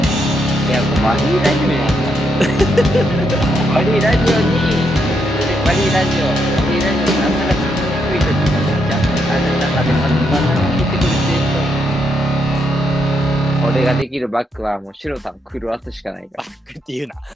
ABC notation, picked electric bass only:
X:1
M:4/4
L:1/16
Q:"Swing" 1/4=86
K:C#m
V:1 name="Picked electric bass" clef=bass
C,,,4- C,,, C,,4- C,, C,,,4 =G,,,2- | =G,,, C,,, C,,, C,,,4 E,,,4- E,,, C,,,4 | C,,,4- C,,, C,,4- C,, C,,,4 =G,,,2- | =G,,, C,,, C,,, C,,,4 E,,, E,,,4 F,,, C,,, C,,,2- |
C,,,16 |]